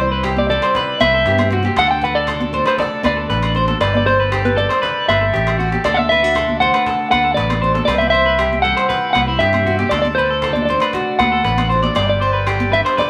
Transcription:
Already playing: C2 C3 C4 E4 G4 C5
0.00 E4 C5
0.11 B4, cajon slap
0.23 G4, cajon bass, cajon slap, low agogo
0.37 D5, high conga
0.49 G3 A4 D5, low conga
0.62 C5, cajon slap, low agogo
0.75 B4 C5, cajon bass, low conga
1.00 C2 B4 E5, cajon slap, high conga, low agogo
1.15 A4
1.26 G2 B2 G4, cajon bass
1.38 cajon slap, high conga, low agogo
1.51 C3 F#4, low conga
1.63 G4, cajon slap, high conga
1.76 D2 D3 D4 F#4 A4 F#5, cajon bass, cajon slap, low agogo
1.91 G5
2.02 D4 B4 F#5, low conga
2.15 A4 D5
2.27 F#4 A4, cajon bass, cajon slap, low agogo
2.40 high conga
2.53 A3 C5, low conga
2.66 B4 C5, cajon slap, low agogo
2.78 A4 D5, cajon bass, low conga
2.92 cajon slap
3.03 D2 B4 D5, cajon slap, high conga, low agogo
3.17 A4
3.30 A1 A2 B4, cajon bass
3.42 cajon slap, low agogo
3.55 F#4 C5, low conga
3.68 A4, cajon slap, high conga
3.80 G1 G3 A3 G4 A4 B4 D5, cajon bass, cajon slap, low agogo
3.94 D5, high conga
4.06 G4 C5, low conga
4.20 B4
4.32 G4 A4, cajon bass, cajon slap, low agogo
4.45 B4, high conga
4.56 D4 A4 D5, low conga
4.69 C5, cajon slap, low agogo
4.82 A4 B4, cajon bass, low conga
4.97 cajon slap
5.08 G1 B4 E5, cajon slap, high conga, low agogo
5.21 A4
5.34 A1 D3 G4, cajon bass
5.47 cajon slap, low agogo
5.59 F#4 A4, low conga
5.72 G4, cajon slap, high conga
5.84 D2 D3 D4 F#4 A4 D5, cajon bass, cajon slap, low agogo
5.94 E5 F#5, high conga
6.09 C4 B4 E5, cajon slap, low conga
6.23 D4 F#4
6.35 F#4 A4, cajon bass, cajon slap, low agogo
6.48 high conga
6.60 A3 C5 F#5, low conga
6.74 B4, cajon slap, low agogo
6.86 A4, cajon bass, low conga
7.00 cajon slap
7.11 D2 B4 F#5, cajon slap, high conga, low agogo
7.25 A4
7.34 A1 A2 B4 D5, cajon bass
7.50 cajon slap, high conga, low agogo
7.62 F#4 C5, low conga
7.75 A4, cajon slap, high conga
7.85 C2 C3 C4 E4 G4 B4 D5, cajon bass, cajon slap, low agogo
7.89 C5
7.98 E5, high conga
8.10 C5 E5, low conga
8.15 E4
8.26 B4
8.39 G4, cajon bass, cajon slap, low agogo
8.53 high conga
8.62 G3 A4 F#5, low conga
8.77 C5, cajon slap, low agogo
8.89 B4 C5, cajon bass, low conga
9.13 C2 B4 F#5, cajon slap, high conga, low agogo
9.28 E4
9.39 G2 C3 G4 E5, cajon bass
9.53 cajon slap, high conga, low agogo
9.66 F#4 G4, low conga
9.79 G4, cajon slap, high conga
9.89 D2 D3 F#4 A4 D5, cajon bass, cajon slap, low agogo
9.94 D4
10.02 D5, high conga
10.15 B4 C5, low conga
10.19 muted steel-string acoustic guitar stroke
10.30 A4, cajon slap
10.42 F#4 A4, cajon bass, cajon slap, low agogo
10.53 D5, high conga
10.65 D5, low conga
10.70 A3 C5
10.80 B4, cajon slap, low agogo
10.93 F#4, muted steel-string acoustic guitar stroke, cajon bass, low conga
11.19 D2 B4 F#5, cajon slap, high conga, low agogo
11.32 A4
11.45 A1 A2 B4, cajon bass
11.58 cajon slap, high conga, low agogo
11.70 F#4 C5, low conga
11.83 D5, cajon slap, high conga
11.95 G1 G3 B3 G4 A4 D5, cajon bass, cajon slap, low agogo
12.10 D5
12.21 G4 C5, cajon slap
12.33 B4
12.47 G4 A4, cajon bass, cajon slap, low agogo
12.60 high conga
12.72 D4 B4 E5, low conga
12.85 C5, cajon slap, low agogo
12.97 A4 B4 D5, cajon bass, low conga

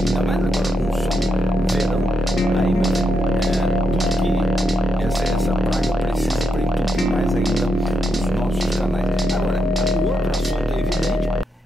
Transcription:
Already playing: D#1 F#3 C#4 D#4 F4 C#5 F5
0.07 closed hi-hat
0.54 closed hi-hat
0.65 closed hi-hat
1.11 closed hi-hat
1.22 closed hi-hat
1.69 closed hi-hat
1.80 closed hi-hat
2.27 closed hi-hat
2.37 F#3 C#4 D#4 F4, closed hi-hat
2.84 closed hi-hat
2.95 closed hi-hat
3.42 closed hi-hat
3.53 closed hi-hat
4.00 closed hi-hat
4.11 closed hi-hat
4.58 closed hi-hat
4.69 closed hi-hat
5.15 closed hi-hat
5.26 closed hi-hat
5.73 closed hi-hat
5.83 closed hi-hat
6.30 closed hi-hat
6.41 closed hi-hat
6.88 closed hi-hat
6.98 D#1 F#3 C#4 D#4 F4, closed hi-hat
7.46 closed hi-hat
7.56 closed hi-hat
8.03 closed hi-hat
8.13 D#5, closed hi-hat
8.61 closed hi-hat
8.72 closed hi-hat
9.19 closed hi-hat
9.29 closed hi-hat
9.76 closed hi-hat
9.87 closed hi-hat
10.34 closed hi-hat
10.45 closed hi-hat
10.92 closed hi-hat
11.03 closed hi-hat

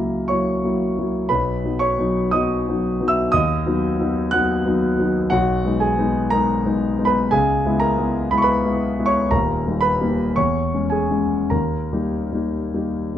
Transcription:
Already playing: C#2 F#3 A#3 E4 A#4 A#5
0.28 F#3 A#3 E4 C#5 C#6
0.64 F#3 A#3 E4
0.98 F#3 A#3 E4
1.29 B1 B4 B5
1.64 F#3 B3 D#4
1.79 C#5 C#6
1.99 F#3 B3 D#4
2.31 F#3 B3 D#4 D#5 D#6
2.68 F#3 B3 D#4
3.01 F#3 B3 D#4
3.08 E5 E6
3.32 D#2 D#5 D#6
3.66 F#3 B3 D#4
4.00 F#3 B3 D#4
4.31 F#3 B3 D#4 F#5 F#6
4.66 F#3 B3 D#4
4.99 F#3 B3 D#4
5.30 B1 F#4 F#5
5.65 G#3 B3 D#4
5.80 G#4 G#5
5.98 G#3 B3 D#4
6.30 G#3 B3 D#4 A#4 A#5
6.65 G#3 B3 D#4
6.98 G#3 B3 D#4
7.05 B4 B5
7.31 C#2 G#4 G#5
7.66 G#3 B3 E4
7.80 A#4 A#5
7.98 G#3 B3 E4
8.31 G#3 B3 E4 B5
8.38 C#6
8.42 B4 B5
8.65 G#3 B3 E4
8.99 G#3 B3 E4
9.06 C#5 C#6
9.31 D#1 D#2 A#4 A#5
9.67 G3 A#3 D#4
9.81 B4 B5
10.01 G3 A#3 D#4
10.36 E2 C#5 C#6
10.74 G#3 C#4
10.90 G#4 G#5
11.11 G#3 C#4
11.50 D#2 A#4 A#5
11.93 G3 A#3 D#4
12.33 G3 A#3 D#4
12.74 G3 A#3 D#4

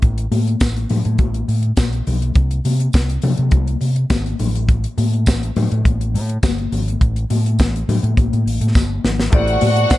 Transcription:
0.02 A1, kick, closed hi-hat, muted conga
0.18 closed hi-hat
0.32 A2, open hi-hat, high conga
0.47 closed hi-hat
0.60 A1, kick, snare, closed hi-hat, tambourine
0.76 closed hi-hat
0.89 A2, open hi-hat, high conga, low conga
1.05 A2, closed hi-hat
1.18 A1, kick, closed hi-hat, muted conga, high conga
1.34 closed hi-hat
1.48 A2, open hi-hat
1.63 closed hi-hat
1.77 A#1, kick, snare, closed hi-hat, tambourine, high conga
1.93 closed hi-hat
2.07 B1, open hi-hat, high conga, low conga
2.22 closed hi-hat
2.35 C2, kick, closed hi-hat
2.51 closed hi-hat
2.65 C3, open hi-hat, high conga
2.80 closed hi-hat
2.93 C2, kick, snare, closed hi-hat, tambourine
3.09 closed hi-hat
3.22 C3, open hi-hat, high conga, low conga
3.37 C3, closed hi-hat
3.51 C2, kick, closed hi-hat, muted conga, high conga
3.68 closed hi-hat
3.81 C3, open hi-hat, muted conga
3.96 closed hi-hat
4.10 G#1, kick, snare, closed hi-hat, tambourine, high conga
4.26 closed hi-hat
4.39 A1, open hi-hat, high conga, low conga
4.55 closed hi-hat
4.68 kick, closed hi-hat, muted conga
4.84 closed hi-hat
4.98 A2, open hi-hat, high conga
5.13 closed hi-hat
5.26 A1, kick, snare, closed hi-hat, tambourine
5.43 closed hi-hat
5.56 A2, open hi-hat, high conga, low conga
5.72 A2, closed hi-hat
5.85 A1, kick, closed hi-hat, muted conga, high conga
6.01 closed hi-hat
6.14 A2, open hi-hat, muted conga
6.29 closed hi-hat
6.43 G1, kick, snare, closed hi-hat, tambourine, muted conga, high conga
6.58 closed hi-hat
6.72 G#1, open hi-hat, high conga, low conga
6.88 closed hi-hat
7.01 A1, kick, closed hi-hat
7.16 closed hi-hat
7.30 A2, open hi-hat, muted conga, high conga
7.46 closed hi-hat
7.59 A1, kick, snare, closed hi-hat, tambourine
7.76 closed hi-hat
7.88 A2, open hi-hat, high conga, low conga
8.03 A2, closed hi-hat
8.17 A1, kick, closed hi-hat, high conga
8.33 A2, closed hi-hat
8.46 A1, open hi-hat
8.61 A2, closed hi-hat
8.75 G1, kick, snare, tambourine, high conga
9.04 G#1, snare, muted conga, high conga, low conga
9.20 snare
9.30 A1 A3 E4 G4 A4 C5 D5, kick, closed hi-hat, muted conga
9.35 F#4 F#5
9.48 closed hi-hat
9.61 A2, open hi-hat, high conga
9.77 closed hi-hat
9.90 A1 C5, kick, snare, closed hi-hat, tambourine, muted conga

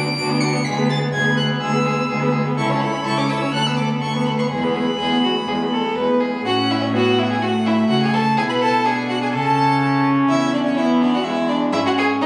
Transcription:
Already playing: D2 D7
0.05 B3 D4
0.16 D2 D4 F#4
0.30 B3 D4
0.41 D4 F#4 C#7
0.53 B3 D4
0.65 D2 G#3 G#4 B6
0.77 B3 B4
0.89 G#3 G#4 A6
1.02 B3 B4
1.12 D2 G#3 G#4 G#6
1.24 B3 B4
1.37 G#3 G#4 F#6
1.49 B3 B4
1.61 D2 G#3 G#4 E6
1.73 B3 B4
1.84 G#3 G#4
1.97 B3 B4
2.09 D2 G#3 G#4
2.20 B3 B4
2.32 G#3 G#4
2.44 B3 B4
2.56 C#2 E4 A4 C#6
2.69 C#4 C#5 A5
2.80 E4 A4 B5
2.92 C#4 C#5
3.04 C#2 E4 A4 C#6
3.17 C#4 C#5 D6
3.29 E4 A4 E6
3.41 C#4 C#5
3.52 D2 A3 A4 F#6
3.66 B3 B4 E6
3.77 A3 A4 D6
3.90 B3 B4
4.00 D2 A3 A4 C#6
4.14 B3 B4
4.25 A3 A4 B5
4.38 B3 B4 C#6
4.50 E2 G#3 G#4 B5
4.63 B3 B4
4.74 G#3 G#4
4.87 B3 B4
4.99 E2 G#3 G#4
5.12 B3
5.24 G#3 F#4
5.36 B3
5.48 E2 G#3 G#4
5.62 B3
5.72 G#3 A4
5.85 B3
5.95 E2 G#3 B4
6.09 B3
6.20 G#3 G#4
6.34 B3
6.45 A2 C#4 F#4 F#5
6.71 E4 E5
6.81 C#4 C#5
6.94 B3 F#4 F#5
7.18 E4 E5
7.31 G#4 G#5
7.42 A3 F#4 F#5
7.66 E4 E5
7.90 C#3 F#4 F#5
8.03 G#4 G#5
8.13 A4 A5
8.37 B2 E4 G#4 G#5
8.50 B4 B5
8.61 A4 A5
8.85 D4 G#4 G#5
9.09 F#4 F#5
9.21 G#4 G#5
9.34 C#3 C#4 A4 A5
10.28 E2 E4 E5
10.53 D4 D5
10.65 C#4 C#5
10.77 B3 E4 E5
11.01 D4 D5
11.14 F#4 F#5
11.24 G#3 E4 E5
11.48 D4 D5
11.73 G#2 C#4 E4 E5
11.86 F#4 F#5
11.98 G#4 G#5
12.21 F#2 B3 D#4 D#5

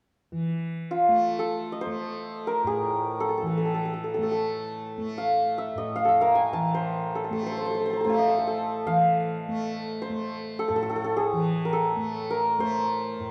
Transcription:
0.32 E3
0.91 F4
1.09 A3
1.39 A4
1.72 D#5
1.81 C5
1.86 A3
2.47 A#4
2.64 A2 G#4
3.20 A4
3.29 A4
3.38 A4
3.42 E3
3.47 A4
3.58 A4
3.65 A4
3.74 A4
3.85 A4
3.93 A4
4.04 A4
4.14 A4
4.18 A3
4.23 A4
4.32 A4
4.98 A3
5.18 F5
5.58 E5
5.75 A2 D#5
5.96 F5
6.05 A4 E5
6.21 A#4 F5
6.35 G#5
6.53 E3 A5
6.74 C5
7.15 A4
7.24 A4
7.30 A3 A4
7.43 A4 C5
7.52 A4
7.57 C5
7.61 A4
7.65 C5
7.71 A4 C5
7.80 A4
7.86 C5
7.90 A4 C5
7.97 A5 A#5
8.01 A4 C5
8.06 A3 A4 F5 G#5
8.14 E5
8.18 A4 D#5
8.28 A4
8.38 A4
8.47 A4
8.86 E3 F5
9.48 A3
10.02 C5
10.10 A3
10.59 A4
10.68 A2 A4
10.76 A4
10.82 A4
10.90 A4
10.96 A4
11.04 A4
11.17 G#4
11.33 E3
11.65 A#4
11.73 A4
11.96 A3
12.30 A#4
12.59 A3 C5
13.20 A2

